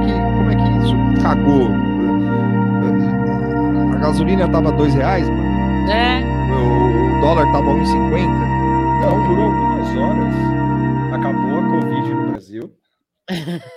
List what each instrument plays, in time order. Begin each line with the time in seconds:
Already playing: sub bass A#1, ambient pad A#2 G3 C4 D4 A#4, synth texture A#3 A#5, synth drone A#3 A#4
2.42 sub bass C2, ambient pad C3
2.85 ambient pad A#3
3.58 ambient pad E4
4.70 ambient pad A#5
11.68 ambient pad A#2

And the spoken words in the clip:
que, como é que isso cagou? A gasolina tava dois reais, mano? É. O, o dólar tava 1,50? Não. Por algumas horas acabou a Covid no Brasil.